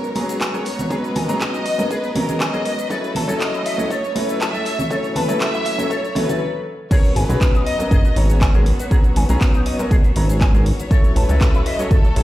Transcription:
Already playing: G#3 B3 F#4 A#4 C#5 A#5
0.03 B4, closed hi-hat, tambourine, cabasa
0.15 F#3 B3 C#4 G#4 A#5, open hi-hat, tambourine, high conga
0.29 G#4, closed hi-hat, tambourine, cabasa
0.41 C#5 G#5, kick, clap, closed hi-hat, tambourine, cabasa
0.54 F#3 B3 C#4 G#4 A#4, closed hi-hat, tambourine, cabasa
0.65 open hi-hat, tambourine
0.79 B4, closed hi-hat, tambourine, low conga, cabasa
0.90 F#3 B3 C#4 G#4 B4 D#5 A#5, kick, closed hi-hat, tambourine, cabasa
1.04 closed hi-hat, tambourine, cabasa
1.15 A#4 G#5, open hi-hat, tambourine, high conga, low conga
1.28 F#3 B3 C#4 G#4 A#5, closed hi-hat, tambourine, high conga, cabasa
1.41 D#5, kick, clap, closed hi-hat, tambourine, cabasa
1.54 D#4, closed hi-hat, tambourine, cabasa
1.66 D#5, open hi-hat, tambourine
1.78 F#3 B3 C#4 A#4, closed hi-hat, tambourine, high conga, cabasa
1.91 G#4 B4, kick, closed hi-hat, tambourine, cabasa
2.04 B4, closed hi-hat, tambourine, cabasa
2.15 F#3 B3 C#4 A#4 A#5, open hi-hat, tambourine, high conga, low conga
2.29 G#4, closed hi-hat, tambourine, low conga, cabasa
2.40 D#5 G#5, kick, clap, closed hi-hat, tambourine, cabasa
2.53 F#3 B3 C#4 G#4 A#4, closed hi-hat, tambourine, cabasa
2.65 open hi-hat, tambourine
2.79 B4, closed hi-hat, tambourine, cabasa
2.90 F#3 A3 C#4 E4 A4 B4 C#5, kick, closed hi-hat, tambourine, cabasa
3.03 closed hi-hat, tambourine, cabasa
3.15 A4 A5, open hi-hat, tambourine, high conga, low conga
3.28 F#3 C#4 E4 A4, closed hi-hat, tambourine, cabasa
3.40 D#5, kick, clap, closed hi-hat, tambourine, cabasa
3.53 E4, closed hi-hat, tambourine, cabasa
3.66 E5, open hi-hat, tambourine
3.78 F#3 C#4 E4 A4, closed hi-hat, tambourine, high conga, cabasa
3.90 A4 C#5, kick, closed hi-hat, tambourine, cabasa
4.04 C#5, closed hi-hat, tambourine, cabasa
4.15 F#3 C#4 E4 A4 B4, open hi-hat, tambourine, high conga
4.29 A4, closed hi-hat, tambourine, cabasa
4.39 E5 A5, kick, clap, closed hi-hat, tambourine, cabasa
4.53 F#3 C#4 E4 A4, closed hi-hat, tambourine, cabasa
4.65 open hi-hat, tambourine
4.78 C#5, closed hi-hat, tambourine, low conga, cabasa
4.90 F#3 C#4 E4 A4 C#5, kick, closed hi-hat, tambourine, cabasa
5.03 closed hi-hat, tambourine, cabasa
5.15 B4 A5, open hi-hat, tambourine, high conga, low conga
5.28 F#3 C#4 E4 A4, closed hi-hat, tambourine, high conga, cabasa
5.40 E5, kick, clap, closed hi-hat, tambourine, cabasa
5.54 E4, closed hi-hat, tambourine, cabasa
5.65 E5, open hi-hat, tambourine
5.78 F#3 C#4 E4 A4, closed hi-hat, tambourine, high conga, cabasa
5.91 A4 C#5, kick, closed hi-hat, tambourine, cabasa
6.04 C#5, closed hi-hat, tambourine, cabasa
6.15 F#3 C#4 E4 A4 B4, open hi-hat, tambourine, high conga, low conga
6.29 A4, closed hi-hat, tambourine, low conga, cabasa
6.91 F#3 B3 C#4 F#4 G#4 A#4 C#5 A#5, kick, closed hi-hat, crash, cabasa
7.04 closed hi-hat, cabasa
7.16 G#1 B4 G#5, open hi-hat
7.29 B1 F#3 B3 C#4 G#4 B4, closed hi-hat, cabasa
7.41 kick, clap, closed hi-hat, cabasa
7.55 D#4, closed hi-hat, cabasa
7.65 D#5, open hi-hat
7.79 F#3 B3 C#4 A#4, closed hi-hat, cabasa
7.91 F#1 G#4 D#5, kick, closed hi-hat, cabasa
8.05 B4, closed hi-hat, cabasa
8.16 G#1 F#3 B3 C#4 C#5 A#5, open hi-hat
8.30 G#4, closed hi-hat, cabasa
8.41 G#5, kick, clap, closed hi-hat, cabasa
8.54 F#3 B3 C#4 G#4 A#4, closed hi-hat, cabasa
8.66 open hi-hat
8.79 B4, closed hi-hat, cabasa
8.91 F#3 B3 C#4 G#4 A#5, kick, closed hi-hat, cabasa
9.04 closed hi-hat, cabasa
9.16 G#1 G#5, open hi-hat
9.29 B1 F#3 B3 C#4 G#4 A#5, closed hi-hat, cabasa
9.41 kick, clap, closed hi-hat, cabasa
9.54 D#4, closed hi-hat, cabasa
9.66 D#5, open hi-hat
9.79 F#3 B3 C#4 A#4, closed hi-hat, cabasa
9.91 F#1 G#4, kick, closed hi-hat, cabasa
10.04 B4, closed hi-hat, cabasa
10.16 G#1 F#3 B3 C#4 A#5, open hi-hat
10.29 G#4, closed hi-hat, cabasa
10.41 G#5, kick, clap, closed hi-hat, cabasa
10.54 F#3 B3 C#4 G#4 A#4, closed hi-hat, cabasa
10.66 open hi-hat
10.80 B4, closed hi-hat, cabasa
10.91 F#3 A3 C#4 E4 F#4 A4 C#5, kick, closed hi-hat, cabasa
11.04 closed hi-hat, cabasa
11.16 A1 B4 A5, open hi-hat
11.29 C#2 F#3 C#4 E4 A4, closed hi-hat, cabasa
11.41 kick, clap, closed hi-hat, cabasa
11.54 E4, closed hi-hat, cabasa
11.66 D#5 E5, open hi-hat
11.79 F#3 C#4 E4 A4 C#5, closed hi-hat, cabasa
11.91 F#1 A4, kick, closed hi-hat, cabasa
12.04 C#5, closed hi-hat, cabasa
12.16 A1 F#3 C#4 E4 A4, open hi-hat

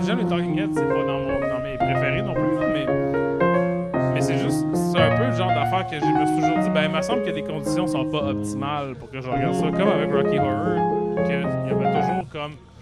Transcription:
Already playing: F3 F#3 F5
0.23 F3
0.49 D#3
0.76 C#3 A#4
0.90 C5
1.29 C#5
1.42 D#5
1.80 C3 F4 F5
1.95 D#5
2.36 D#3 C5
2.61 D#5
2.87 C#3 F4 C#5
3.14 A#4
3.40 F3 C5
3.54 C#5
3.94 C3 F4 D#5
4.20 C#3
4.46 D#3
4.73 F3
4.97 A#2 F4 C#5
5.11 D#5
5.49 F5
5.62 F#5
6.02 D#3 F#4 G#5
6.15 F#5
6.43 F5
6.56 F#3 D#5
6.98 C#5
7.11 G#3 G#4 C#5
7.66 D#3 C5
8.21 G#2
9.32 C#3 F5
9.58 F3 G#3 G#4
9.73 D#5
9.85 F3 G#3 G#4 C#5
10.12 F3 G#3 G#4
10.25 D#5
10.38 G#2 F5
10.64 F3 G#3 G#4
10.77 G#5
10.91 F3 G#3 G#4
11.17 F3 G#3 G#4 C#5
11.44 C3 D#5
11.70 F#3 G#3 G#4
11.85 F5
11.95 F#3 G#3 G#4 F#5
12.03 G#5
12.09 F#5

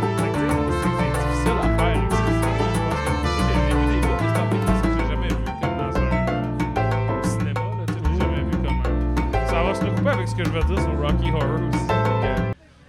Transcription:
Already playing: A1 E4 A4
0.02 G3 G4 A4, high conga, low agogo, maracas
0.18 E3, cowbell, high conga, maracas
0.34 D2 D3 D4 G4 B4 D5, cowbell, high conga, low agogo, maracas
0.49 D3 F4, cowbell, high conga, low conga, low agogo, claves, maracas
0.53 A4
0.67 F3 F4 A4 C5, high conga, low conga, maracas
0.82 B1 F3 A4 C5, cowbell, high conga, low timbale, low agogo, maracas
0.98 D3 D4 D5, high conga, low agogo, claves, maracas
1.14 D3 D4 F4 B4 D5, cowbell, high conga, maracas
1.30 high conga, low agogo, maracas
1.46 F3 F4 A4, cowbell, high conga, low agogo, claves, maracas
1.62 A1 E3 E4 E5, cowbell, high conga, maracas
1.78 A3, cowbell, high conga, low agogo, claves, maracas
1.94 G3 G4 A4, high conga, low agogo, maracas
2.10 A1 G3 A3 E4 G4 A4, cowbell, high conga, maracas
2.26 E3 E4 E5, cowbell, high conga, maracas
2.42 G3 E4 A4, cowbell, high conga, low agogo, claves, maracas
2.58 G3 G4 A4, high conga, low agogo, maracas
2.74 E3, cowbell, high conga, maracas
2.91 D2 D3 D4 A4 C5 D5, cowbell, high conga, low agogo, maracas
3.06 D3, cowbell, high conga, low conga, low agogo, claves, maracas
3.23 F3 F4 A4 B4 D5, high conga, low conga, maracas
3.38 B1 F3, cowbell, high conga, low timbale, low agogo, maracas
3.54 D3 D4 A4 C5 D5, high conga, low agogo, claves, maracas
3.70 D3 D4 F4 B4 D5, cowbell, high conga, maracas
3.87 high conga, low agogo, maracas
4.03 F3 F4 A4 B4, cowbell, high conga, high timbale, low agogo, claves, maracas
4.19 A1 E3 E4 G4 E5, cowbell, high conga, high timbale, maracas
4.35 A3, cowbell, high conga, low timbale, low agogo, claves, maracas
4.51 G3 F4 G4 A4, high bongo, high conga, low timbale, low agogo, maracas
4.62 low bongo
4.67 A1 G3 A3 G4 A4, cowbell, high conga, low timbale, maracas
4.73 low bongo
4.83 E3 E4 E5, cowbell, low bongo, high conga, low timbale, maracas
4.98 G3 B3 C4, cowbell, high conga, low agogo, claves
5.15 high conga, low agogo
5.30 cowbell, high conga
5.46 D2 G5, cowbell, high conga, low agogo
5.62 F3 C4 E4 F5, cowbell, high conga, low conga, low agogo, claves
5.79 A4, high conga, low conga
5.95 B1 C5, cowbell, high conga, low timbale, low agogo
6.11 E5, high conga, low agogo, claves
6.27 F3 A3 D4 F5, cowbell, high conga
6.44 high conga, low agogo
6.60 cowbell, high conga, low agogo, claves
6.76 A1 G4 C5 E5 G5, cowbell
6.91 cowbell, high conga, low agogo, claves
7.08 G1 G3 B3 C4 E4 A4 C5 E5, high conga, low agogo
7.24 A1, cowbell, high conga
7.40 cowbell, high conga
7.56 cowbell, high conga, low agogo, claves
7.72 high conga, low agogo
7.88 cowbell, high conga
8.04 D2, cowbell, high conga, low agogo
8.20 F3 C4 E4, cowbell, high conga, low conga, low agogo, claves
8.37 high conga, low conga
8.52 B1, cowbell, high conga, low timbale, low agogo
8.68 high conga, low agogo, claves
8.85 F3 A3 D4, cowbell, high conga
9.01 high conga, low agogo
9.17 cowbell, high conga, high timbale, low agogo, claves
9.33 A1 G4 C5 E5 G5, cowbell
9.49 G3 C4 B4, cowbell, high conga, low agogo, claves
9.65 G1 E4 A4 C5 E5, high conga, low agogo
9.81 A1, cowbell, high conga, low timbale
9.97 cowbell, high conga, low timbale
10.13 cowbell, high conga, low agogo, claves
10.29 high conga, low agogo
10.45 cowbell, high conga
10.61 D2, cowbell, high conga, low agogo
10.76 F3 C4 E4, cowbell, high conga, low conga, low agogo, claves
10.93 high conga
11.08 B1, cowbell, high conga, low timbale, low agogo
11.25 high conga, low agogo, claves
11.41 F3 A3 D4, cowbell, high conga
11.57 high conga, low agogo
11.73 cowbell, high conga, low agogo, claves
11.89 A1 A4 C5 E5 A5, cowbell, high conga
12.05 G3 C4 B4, cowbell, high conga, low agogo, claves
12.21 G1 G4 C5 E5 G5, high conga, low agogo
12.37 A1, cowbell, high conga

